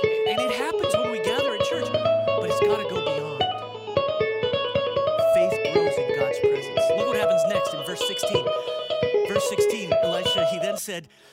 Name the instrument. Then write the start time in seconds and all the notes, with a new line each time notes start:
clean electric guitar
0.04 A4
0.26 F#5
0.38 D#5
0.49 B4
0.60 A4
0.73 G#4
0.84 C#5
0.94 D#5
1.04 A4
1.27 B4
1.39 C#5
1.48 B4
1.60 C#5
1.71 B4
1.82 C#5
1.94 D#5
2.05 E5
2.28 C#5
2.38 A4
2.50 C#5
2.62 G#4
2.73 C#5
2.85 B4
2.96 A4
3.07 C#5
3.18 A4
3.41 F#5
3.51 D#5
3.62 B4
3.74 A4
3.87 G#4
3.97 C#5
4.08 D#5
4.21 A4
4.43 B4
4.53 C#5
4.65 B4
4.75 C#5
4.87 B4
4.97 C#5
5.07 D#5
5.19 E5
5.42 C#5
5.52 A4
5.65 C#5
5.76 G#4
5.87 C#5
5.97 B4
6.09 A4
6.21 C#5
6.31 B4
6.44 G#4
6.56 B4
6.77 E5
6.90 B4
7.00 C#5
7.13 B4
7.23 E5
7.45 D#5
7.55 C#5
7.67 D#5
7.79 B4
7.91 G#4
8.01 B4
8.23 D#5
8.35 B4
8.47 D#5
8.56 B4
8.68 D#5
8.79 B4
8.90 D#5
9.03 B4
9.14 G#4
9.25 B4
9.36 C#5
9.46 B4
9.58 G#4
9.70 B4
9.92 E5
10.03 B4
10.14 C#5
10.26 B4
10.38 E5
10.61 D#5
10.72 C#5